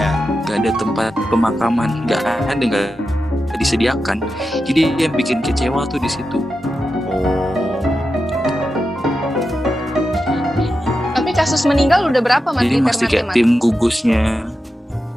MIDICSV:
0, 0, Header, 1, 2, 480
1, 0, Start_track
1, 0, Key_signature, -5, "major"
1, 0, Tempo, 606061
1, 925, Time_signature, 2, 2, 24, 8
1, 3818, Key_signature, 6, "major"
1, 9605, End_track
2, 0, Start_track
2, 0, Title_t, "Honky-tonk piano"
2, 0, Program_c, 0, 3
2, 0, Note_on_c, 0, 39, 77
2, 0, Note_on_c, 0, 82, 99
2, 106, Note_off_c, 0, 82, 0
2, 111, Note_on_c, 0, 80, 85
2, 176, Note_off_c, 0, 39, 0
2, 220, Note_on_c, 0, 51, 45
2, 224, Note_on_c, 0, 55, 48
2, 226, Note_on_c, 0, 61, 49
2, 299, Note_off_c, 0, 80, 0
2, 348, Note_off_c, 0, 51, 0
2, 351, Note_off_c, 0, 55, 0
2, 353, Note_off_c, 0, 61, 0
2, 354, Note_on_c, 0, 82, 81
2, 450, Note_on_c, 0, 79, 86
2, 452, Note_off_c, 0, 82, 0
2, 452, Note_on_c, 0, 46, 66
2, 584, Note_off_c, 0, 79, 0
2, 589, Note_on_c, 0, 85, 85
2, 653, Note_off_c, 0, 46, 0
2, 687, Note_on_c, 0, 82, 70
2, 689, Note_off_c, 0, 85, 0
2, 689, Note_on_c, 0, 51, 41
2, 693, Note_on_c, 0, 61, 44
2, 695, Note_on_c, 0, 55, 41
2, 820, Note_off_c, 0, 51, 0
2, 823, Note_off_c, 0, 61, 0
2, 824, Note_off_c, 0, 55, 0
2, 878, Note_off_c, 0, 82, 0
2, 921, Note_on_c, 0, 84, 88
2, 925, Note_on_c, 0, 44, 70
2, 1055, Note_on_c, 0, 82, 74
2, 1060, Note_off_c, 0, 84, 0
2, 1129, Note_off_c, 0, 44, 0
2, 1165, Note_on_c, 0, 54, 45
2, 1168, Note_on_c, 0, 56, 42
2, 1174, Note_on_c, 0, 60, 49
2, 1286, Note_off_c, 0, 82, 0
2, 1297, Note_off_c, 0, 54, 0
2, 1298, Note_on_c, 0, 80, 71
2, 1300, Note_off_c, 0, 56, 0
2, 1304, Note_off_c, 0, 60, 0
2, 1405, Note_on_c, 0, 39, 57
2, 1575, Note_off_c, 0, 80, 0
2, 1609, Note_off_c, 0, 39, 0
2, 1644, Note_on_c, 0, 77, 64
2, 1646, Note_on_c, 0, 54, 35
2, 1651, Note_on_c, 0, 56, 35
2, 1656, Note_on_c, 0, 60, 34
2, 1779, Note_off_c, 0, 54, 0
2, 1782, Note_off_c, 0, 56, 0
2, 1782, Note_off_c, 0, 77, 0
2, 1786, Note_off_c, 0, 60, 0
2, 1787, Note_on_c, 0, 75, 52
2, 1884, Note_on_c, 0, 77, 70
2, 1889, Note_off_c, 0, 75, 0
2, 1890, Note_on_c, 0, 49, 65
2, 2094, Note_off_c, 0, 49, 0
2, 2134, Note_on_c, 0, 53, 39
2, 2138, Note_on_c, 0, 56, 39
2, 2142, Note_on_c, 0, 61, 40
2, 2265, Note_off_c, 0, 53, 0
2, 2268, Note_off_c, 0, 56, 0
2, 2271, Note_off_c, 0, 61, 0
2, 2365, Note_on_c, 0, 44, 56
2, 2573, Note_off_c, 0, 44, 0
2, 2616, Note_on_c, 0, 53, 34
2, 2618, Note_on_c, 0, 56, 31
2, 2623, Note_on_c, 0, 61, 35
2, 2748, Note_off_c, 0, 53, 0
2, 2749, Note_off_c, 0, 56, 0
2, 2753, Note_off_c, 0, 61, 0
2, 2857, Note_on_c, 0, 49, 62
2, 3061, Note_off_c, 0, 49, 0
2, 3104, Note_on_c, 0, 53, 39
2, 3108, Note_on_c, 0, 56, 38
2, 3108, Note_on_c, 0, 61, 35
2, 3234, Note_off_c, 0, 53, 0
2, 3237, Note_off_c, 0, 56, 0
2, 3237, Note_off_c, 0, 61, 0
2, 3238, Note_off_c, 0, 77, 0
2, 3339, Note_on_c, 0, 70, 68
2, 3343, Note_on_c, 0, 44, 57
2, 3475, Note_off_c, 0, 70, 0
2, 3482, Note_on_c, 0, 73, 64
2, 3546, Note_off_c, 0, 44, 0
2, 3579, Note_on_c, 0, 72, 61
2, 3582, Note_off_c, 0, 73, 0
2, 3585, Note_on_c, 0, 53, 36
2, 3585, Note_on_c, 0, 56, 30
2, 3589, Note_on_c, 0, 61, 36
2, 3715, Note_off_c, 0, 53, 0
2, 3716, Note_off_c, 0, 56, 0
2, 3718, Note_off_c, 0, 61, 0
2, 3771, Note_off_c, 0, 72, 0
2, 3822, Note_on_c, 0, 42, 64
2, 3823, Note_on_c, 0, 30, 56
2, 3823, Note_on_c, 0, 73, 72
2, 4013, Note_off_c, 0, 73, 0
2, 4025, Note_off_c, 0, 42, 0
2, 4026, Note_off_c, 0, 30, 0
2, 4067, Note_on_c, 0, 75, 71
2, 4072, Note_on_c, 0, 54, 37
2, 4074, Note_on_c, 0, 58, 40
2, 4080, Note_on_c, 0, 61, 44
2, 4200, Note_off_c, 0, 54, 0
2, 4200, Note_off_c, 0, 75, 0
2, 4202, Note_off_c, 0, 58, 0
2, 4204, Note_on_c, 0, 77, 61
2, 4206, Note_off_c, 0, 61, 0
2, 4298, Note_on_c, 0, 78, 73
2, 4302, Note_on_c, 0, 49, 59
2, 4303, Note_off_c, 0, 77, 0
2, 4304, Note_on_c, 0, 37, 56
2, 4435, Note_off_c, 0, 78, 0
2, 4440, Note_on_c, 0, 77, 65
2, 4504, Note_off_c, 0, 49, 0
2, 4506, Note_off_c, 0, 37, 0
2, 4541, Note_off_c, 0, 77, 0
2, 4543, Note_on_c, 0, 78, 70
2, 4545, Note_on_c, 0, 54, 36
2, 4550, Note_on_c, 0, 58, 33
2, 4552, Note_on_c, 0, 61, 36
2, 4676, Note_off_c, 0, 54, 0
2, 4679, Note_off_c, 0, 58, 0
2, 4680, Note_off_c, 0, 61, 0
2, 4769, Note_off_c, 0, 78, 0
2, 4770, Note_on_c, 0, 82, 78
2, 4773, Note_on_c, 0, 42, 64
2, 4776, Note_on_c, 0, 30, 57
2, 4979, Note_off_c, 0, 42, 0
2, 4981, Note_off_c, 0, 30, 0
2, 5014, Note_on_c, 0, 54, 41
2, 5017, Note_on_c, 0, 58, 43
2, 5019, Note_on_c, 0, 61, 43
2, 5131, Note_off_c, 0, 82, 0
2, 5147, Note_off_c, 0, 54, 0
2, 5149, Note_off_c, 0, 58, 0
2, 5150, Note_on_c, 0, 77, 64
2, 5151, Note_off_c, 0, 61, 0
2, 5257, Note_on_c, 0, 49, 60
2, 5260, Note_on_c, 0, 37, 58
2, 5344, Note_off_c, 0, 77, 0
2, 5397, Note_on_c, 0, 78, 59
2, 5461, Note_off_c, 0, 49, 0
2, 5463, Note_off_c, 0, 37, 0
2, 5480, Note_off_c, 0, 78, 0
2, 5492, Note_on_c, 0, 78, 72
2, 5497, Note_on_c, 0, 54, 37
2, 5501, Note_on_c, 0, 58, 32
2, 5504, Note_on_c, 0, 61, 40
2, 5629, Note_off_c, 0, 54, 0
2, 5631, Note_off_c, 0, 78, 0
2, 5632, Note_off_c, 0, 58, 0
2, 5633, Note_on_c, 0, 77, 70
2, 5634, Note_off_c, 0, 61, 0
2, 5735, Note_on_c, 0, 78, 81
2, 5736, Note_on_c, 0, 42, 71
2, 5737, Note_off_c, 0, 77, 0
2, 5737, Note_on_c, 0, 30, 62
2, 5928, Note_off_c, 0, 78, 0
2, 5940, Note_off_c, 0, 42, 0
2, 5941, Note_off_c, 0, 30, 0
2, 5983, Note_on_c, 0, 75, 80
2, 5984, Note_on_c, 0, 54, 43
2, 5989, Note_on_c, 0, 58, 40
2, 5993, Note_on_c, 0, 64, 47
2, 6114, Note_off_c, 0, 54, 0
2, 6116, Note_off_c, 0, 75, 0
2, 6117, Note_off_c, 0, 58, 0
2, 6120, Note_off_c, 0, 64, 0
2, 6124, Note_on_c, 0, 73, 60
2, 6209, Note_on_c, 0, 76, 81
2, 6211, Note_on_c, 0, 49, 62
2, 6214, Note_on_c, 0, 37, 64
2, 6222, Note_off_c, 0, 73, 0
2, 6403, Note_off_c, 0, 76, 0
2, 6417, Note_off_c, 0, 49, 0
2, 6418, Note_off_c, 0, 37, 0
2, 6446, Note_on_c, 0, 75, 73
2, 6448, Note_on_c, 0, 54, 40
2, 6454, Note_on_c, 0, 58, 38
2, 6456, Note_on_c, 0, 64, 46
2, 6582, Note_off_c, 0, 54, 0
2, 6586, Note_off_c, 0, 58, 0
2, 6587, Note_off_c, 0, 64, 0
2, 6587, Note_off_c, 0, 75, 0
2, 6587, Note_on_c, 0, 76, 80
2, 6686, Note_on_c, 0, 42, 75
2, 6688, Note_on_c, 0, 75, 97
2, 6692, Note_off_c, 0, 76, 0
2, 6692, Note_on_c, 0, 30, 71
2, 6823, Note_on_c, 0, 73, 76
2, 6828, Note_off_c, 0, 75, 0
2, 6893, Note_off_c, 0, 42, 0
2, 6896, Note_off_c, 0, 30, 0
2, 6930, Note_off_c, 0, 73, 0
2, 6930, Note_on_c, 0, 70, 77
2, 6933, Note_on_c, 0, 54, 42
2, 6938, Note_on_c, 0, 58, 48
2, 6941, Note_on_c, 0, 64, 53
2, 7064, Note_off_c, 0, 54, 0
2, 7068, Note_off_c, 0, 58, 0
2, 7071, Note_off_c, 0, 64, 0
2, 7123, Note_off_c, 0, 70, 0
2, 7161, Note_on_c, 0, 70, 87
2, 7162, Note_on_c, 0, 37, 72
2, 7165, Note_on_c, 0, 49, 73
2, 7303, Note_off_c, 0, 70, 0
2, 7306, Note_on_c, 0, 73, 78
2, 7369, Note_off_c, 0, 37, 0
2, 7371, Note_off_c, 0, 49, 0
2, 7404, Note_on_c, 0, 71, 72
2, 7407, Note_on_c, 0, 54, 39
2, 7410, Note_off_c, 0, 73, 0
2, 7412, Note_on_c, 0, 58, 39
2, 7414, Note_on_c, 0, 64, 47
2, 7540, Note_off_c, 0, 54, 0
2, 7543, Note_off_c, 0, 58, 0
2, 7545, Note_off_c, 0, 64, 0
2, 7634, Note_off_c, 0, 71, 0
2, 7640, Note_on_c, 0, 73, 88
2, 7641, Note_on_c, 0, 35, 70
2, 7641, Note_on_c, 0, 47, 78
2, 7848, Note_off_c, 0, 35, 0
2, 7848, Note_off_c, 0, 47, 0
2, 7872, Note_off_c, 0, 73, 0
2, 7883, Note_on_c, 0, 75, 94
2, 7886, Note_on_c, 0, 54, 47
2, 7893, Note_on_c, 0, 59, 45
2, 7893, Note_on_c, 0, 63, 53
2, 8018, Note_off_c, 0, 54, 0
2, 8022, Note_off_c, 0, 75, 0
2, 8023, Note_off_c, 0, 59, 0
2, 8023, Note_off_c, 0, 63, 0
2, 8032, Note_on_c, 0, 77, 83
2, 8129, Note_on_c, 0, 78, 98
2, 8131, Note_off_c, 0, 77, 0
2, 8131, Note_on_c, 0, 30, 66
2, 8132, Note_on_c, 0, 42, 71
2, 8264, Note_off_c, 0, 78, 0
2, 8270, Note_on_c, 0, 77, 82
2, 8332, Note_off_c, 0, 30, 0
2, 8333, Note_off_c, 0, 42, 0
2, 8367, Note_on_c, 0, 78, 79
2, 8368, Note_on_c, 0, 54, 42
2, 8370, Note_off_c, 0, 77, 0
2, 8373, Note_on_c, 0, 59, 43
2, 8375, Note_on_c, 0, 63, 46
2, 8500, Note_off_c, 0, 54, 0
2, 8503, Note_off_c, 0, 59, 0
2, 8504, Note_off_c, 0, 63, 0
2, 8559, Note_off_c, 0, 78, 0
2, 8602, Note_on_c, 0, 82, 100
2, 8604, Note_on_c, 0, 35, 69
2, 8607, Note_on_c, 0, 47, 76
2, 8741, Note_off_c, 0, 82, 0
2, 8742, Note_on_c, 0, 80, 72
2, 8809, Note_off_c, 0, 35, 0
2, 8811, Note_off_c, 0, 47, 0
2, 8848, Note_on_c, 0, 54, 42
2, 8849, Note_on_c, 0, 59, 42
2, 8850, Note_on_c, 0, 63, 49
2, 8935, Note_off_c, 0, 80, 0
2, 8979, Note_on_c, 0, 78, 78
2, 8980, Note_off_c, 0, 54, 0
2, 8980, Note_off_c, 0, 59, 0
2, 8981, Note_off_c, 0, 63, 0
2, 9085, Note_on_c, 0, 42, 64
2, 9086, Note_on_c, 0, 30, 64
2, 9173, Note_off_c, 0, 78, 0
2, 9227, Note_on_c, 0, 75, 76
2, 9290, Note_off_c, 0, 30, 0
2, 9290, Note_off_c, 0, 42, 0
2, 9324, Note_on_c, 0, 78, 70
2, 9327, Note_on_c, 0, 54, 38
2, 9329, Note_off_c, 0, 75, 0
2, 9330, Note_on_c, 0, 59, 31
2, 9336, Note_on_c, 0, 63, 40
2, 9459, Note_off_c, 0, 54, 0
2, 9461, Note_off_c, 0, 59, 0
2, 9466, Note_off_c, 0, 63, 0
2, 9554, Note_off_c, 0, 78, 0
2, 9570, Note_on_c, 0, 73, 72
2, 9573, Note_on_c, 0, 49, 68
2, 9575, Note_on_c, 0, 37, 59
2, 9605, Note_off_c, 0, 37, 0
2, 9605, Note_off_c, 0, 49, 0
2, 9605, Note_off_c, 0, 73, 0
2, 9605, End_track
0, 0, End_of_file